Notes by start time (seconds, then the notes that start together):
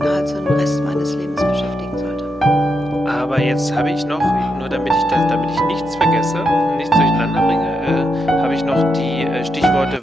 Already playing: D2 D3 D4 A4 F#5
0.01 D4 A4 D5
0.46 D3 D4 C#5
0.50 A4
0.95 D4 A4
1.37 B1 D5
1.93 D4 B4
2.41 D3 G5
2.46 D4 B4
2.92 D4 B4
3.37 D3 D4 B4
3.77 D4 B4 F#5
4.20 B1 G#5
4.70 D4 B4
4.90 A5
5.12 E3 D4 G#5
5.16 B4
5.57 D4 B4 B5
6.01 E3 D4 A5
6.06 B4
6.46 D4 G#5
6.50 B4
6.92 A1 A5
7.37 C#4 A#4 G5
7.87 E3 C#4 A#4
8.28 C#4 A#4 F#5
8.72 E3 C#4 A#4 E5
9.20 C#4 A#4
9.62 B1 F#5